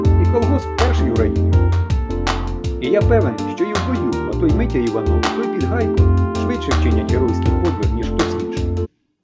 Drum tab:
HH |xxxxxxxxxxxxxxxx|xxxxxxxxxxxxxxxx|xxxxxxxxxxxxxxxx|
CP |----x----x--x---|----x-------x---|----x----x--x---|
BD |o-----o-o-o---o-|o-------o-------|o-----o-o-o---o-|